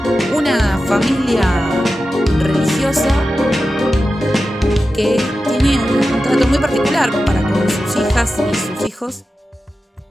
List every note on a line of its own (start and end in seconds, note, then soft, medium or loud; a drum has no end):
0.00 0.56 C#2 medium
0.00 0.56 C#3 medium
0.00 0.12 A#3 medium
0.00 0.18 F4 medium
0.00 0.12 F4 medium
0.00 0.12 G#4 medium
0.00 0.18 A#4 medium
0.00 0.16 C#5 medium
0.04 0.13 C5 medium
0.04 closed hi-hat medium
0.19 0.58 F4 medium
0.19 0.58 A#4 medium
0.19 snare loud
0.19 closed hi-hat medium
0.45 0.54 A#3 medium
0.45 0.54 F4 medium
0.45 0.54 G#4 medium
0.45 0.54 D#5 medium
0.45 closed hi-hat medium
0.59 2.22 F#1 medium
0.59 2.22 F#2 medium
0.59 0.99 C#4 medium
0.59 0.99 F4 medium
0.59 1.03 A#4 medium
0.59 kick medium
0.59 closed hi-hat medium
0.86 0.95 A#3 medium
0.86 0.95 F4 medium
0.86 0.96 F#4 medium
0.86 0.96 C#5 medium
0.86 closed hi-hat medium
1.00 1.41 C#4 medium
1.00 1.28 F4 medium
1.00 1.40 G#4 medium
1.00 snare loud
1.00 closed hi-hat medium
1.27 1.81 F#3 soft
1.27 1.37 A#3 medium
1.27 1.41 A#3 soft
1.27 1.37 F4 medium
1.27 1.82 F4 medium
1.27 1.37 F#4 medium
1.27 1.38 G#4 medium
1.27 closed hi-hat medium
1.42 2.22 A#3 medium
1.42 1.83 C#4 medium
1.42 1.82 F#4 medium
1.42 kick loud
1.42 closed hi-hat medium
1.71 1.79 A#3 medium
1.71 1.79 F4 medium
1.71 1.79 F#4 medium
1.71 1.80 C#5 medium
1.71 closed hi-hat medium
1.84 2.23 C#4 medium
1.84 2.23 F4 medium
1.84 2.23 A#4 medium
1.84 snare medium
1.84 closed hi-hat medium
2.12 2.20 A#3 medium
2.12 2.21 F4 medium
2.12 2.21 F#4 medium
2.12 2.21 G#4 medium
2.12 closed hi-hat medium
2.26 3.89 D#2 medium
2.26 3.89 D#3 medium
2.26 2.67 G4 medium
2.26 2.68 A#4 medium
2.26 2.69 D#5 medium
2.26 kick loud
2.26 closed hi-hat medium
2.54 2.62 A#3 medium
2.54 2.63 D#4 medium
2.54 2.63 G4 medium
2.54 2.63 C#5 medium
2.54 closed hi-hat medium
2.68 3.10 G4 medium
2.68 3.10 A#4 medium
2.68 3.07 C#5 medium
2.68 snare loud
2.68 closed hi-hat medium
2.95 3.89 D#3 medium
2.95 3.90 G3 medium
2.95 3.04 A#3 medium
2.95 3.90 C#4 medium
2.95 3.04 D#4 medium
2.95 3.04 G4 medium
2.95 3.04 D#5 medium
2.95 closed hi-hat medium
3.03 snare soft
3.10 3.51 G4 medium
3.10 3.51 A#4 medium
3.10 3.53 C#5 medium
3.10 kick loud
3.10 snare soft
3.10 closed hi-hat medium
3.37 3.46 A#3 medium
3.37 3.46 D#4 medium
3.37 3.46 G4 medium
3.37 3.46 C5 medium
3.37 closed hi-hat medium
3.51 3.90 G4 medium
3.51 3.91 A#4 medium
3.51 3.94 D#5 medium
3.51 snare loud
3.51 closed hi-hat medium
3.79 3.87 A#3 medium
3.79 3.87 D#4 medium
3.79 3.88 G4 medium
3.79 3.88 C5 medium
3.79 closed hi-hat medium
3.93 5.56 G#1 medium
3.93 5.56 G#2 medium
3.93 4.73 D#4 soft
3.93 4.73 G#4 soft
3.93 4.73 C5 medium
3.93 kick medium
3.93 closed hi-hat medium
4.20 4.76 G#2 medium
4.20 4.76 D#3 soft
4.20 4.29 G#3 medium
4.20 4.29 C4 medium
4.20 4.77 C4 medium
4.20 4.29 D#4 medium
4.20 4.30 C5 medium
4.20 closed hi-hat medium
4.34 snare loud
4.34 closed hi-hat medium
4.62 4.70 G#3 medium
4.62 4.70 C4 medium
4.62 4.71 D#4 medium
4.62 4.71 G#4 loud
4.62 kick medium
4.62 closed hi-hat medium
4.69 snare soft
4.76 5.01 G#2 soft
4.76 5.01 D#3 soft
4.76 5.02 C4 soft
4.76 kick medium
4.76 closed hi-hat medium
5.03 5.12 G#3 medium
5.03 5.12 C4 medium
5.03 5.12 D#4 medium
5.03 5.13 C5 medium
5.03 closed hi-hat medium
5.18 5.57 D#4 medium
5.18 5.57 G#4 medium
5.18 5.57 C5 medium
5.18 snare loud
5.18 closed hi-hat medium
5.45 5.54 G#3 medium
5.45 5.54 C4 medium
5.45 5.54 D#4 medium
5.45 5.54 D#5 medium
5.45 closed hi-hat medium
5.59 7.23 C#2 medium
5.59 7.22 C#3 soft
5.59 7.23 C#3 medium
5.59 7.23 F3 soft
5.59 7.23 C#4 medium
5.59 6.02 G#4 medium
5.59 6.39 C5 medium
5.59 6.03 D#5 medium
5.59 kick loud
5.59 closed hi-hat medium
5.87 5.96 G#3 medium
5.87 5.96 C#4 medium
5.87 5.96 F4 medium
5.87 5.96 C5 medium
5.87 closed hi-hat medium
6.01 6.43 F4 medium
6.01 6.43 G#4 medium
6.01 6.41 C#5 medium
6.01 snare loud
6.01 closed hi-hat medium
6.29 6.37 G#3 medium
6.29 6.38 C#4 medium
6.29 6.38 F4 medium
6.29 6.38 C5 medium
6.29 closed hi-hat medium
6.36 snare soft
6.43 6.85 F4 medium
6.43 7.23 G#4 medium
6.43 6.83 C#5 medium
6.43 kick loud
6.43 snare soft
6.43 closed hi-hat medium
6.71 6.79 G#3 medium
6.71 6.79 C#4 medium
6.71 6.79 F4 medium
6.71 6.80 C5 medium
6.71 closed hi-hat medium
6.85 7.24 F4 medium
6.85 7.27 A#4 medium
6.85 snare loud
6.85 closed hi-hat medium
7.12 7.21 G#3 medium
7.12 7.21 C#4 medium
7.12 7.21 F4 medium
7.12 7.22 D#5 medium
7.12 closed hi-hat medium
7.26 8.87 G#1 medium
7.26 7.92 G#2 soft
7.26 8.87 G#2 medium
7.26 7.92 F#3 soft
7.26 7.68 C4 soft
7.26 7.68 D#4 medium
7.26 8.07 F#4 medium
7.26 7.66 A#4 medium
7.26 kick medium
7.26 closed hi-hat medium
7.53 7.62 G#3 medium
7.53 7.62 D#4 medium
7.53 7.63 F#4 medium
7.53 7.63 C5 medium
7.53 closed hi-hat medium
7.68 8.09 C4 medium
7.68 8.09 D#4 medium
7.68 8.08 G#4 medium
7.68 snare loud
7.68 closed hi-hat medium
7.95 8.04 G#3 medium
7.95 8.04 D#4 medium
7.95 8.04 F#4 medium
7.95 8.05 D#5 medium
7.95 closed hi-hat medium
8.10 8.37 C4 medium
8.10 8.51 D#4 medium
8.10 8.50 F#4 medium
8.10 kick loud
8.10 snare soft
8.10 closed hi-hat medium
8.37 8.50 G#2 soft
8.37 8.51 F#3 soft
8.37 8.46 G#3 medium
8.37 8.51 C4 medium
8.37 8.46 D#4 medium
8.37 8.46 F#4 medium
8.37 8.47 D#5 medium
8.37 closed hi-hat medium
8.52 8.87 C4 medium
8.52 8.87 D#4 medium
8.52 8.87 G#4 medium
8.52 snare medium
8.52 closed hi-hat medium
8.79 8.87 G#3 medium
8.79 8.87 D#4 medium
8.79 8.87 F#4 medium
8.79 8.87 C5 medium
8.79 closed hi-hat medium